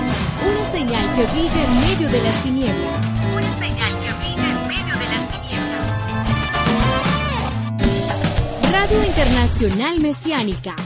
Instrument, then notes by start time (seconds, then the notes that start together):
steel-string acoustic guitar
0.01 B3
0.09 B2
0.37 D3 G#3 B3 E4
0.55 B3 E4
0.65 E2
0.93 D3 G#3 B3 E4
1.12 B3 E4
1.21 B2
1.50 D3 G#3 B3 E4
1.68 B3 E4
1.79 A2
2.07 E3 G3 C#4 E4
2.26 C#4 E4
2.37 E2
2.66 E3 G3 C#4 E4
2.84 C#4 E4
2.94 A2
3.21 E3 G3 C#4 E4
3.40 C#4 E4
3.51 G2
3.80 F#2
4.08 E2
4.37 D3 G#3 B3 E4
4.54 B3 E4
4.64 B2
4.93 D3 G#3 B3 E4
5.12 B3 E4
5.21 E2
5.51 D3 G#3 B3 E4
5.80 G#2
6.08 A2
6.36 B2
6.64 D#3 A3 B3 F#4
6.83 B3 F#4
6.94 C#3
7.22 B2
7.51 A2
7.79 E3 G3 C#4 E4
7.98 C#4 E4
8.09 G2
8.37 F#2
8.64 E2
8.92 D3 G#3 B3 E4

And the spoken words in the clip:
Una señal que brilla en medio de las tinieblas. Una señal que brilla en medio de las tinieblas. Radio Internacional Mesiánica.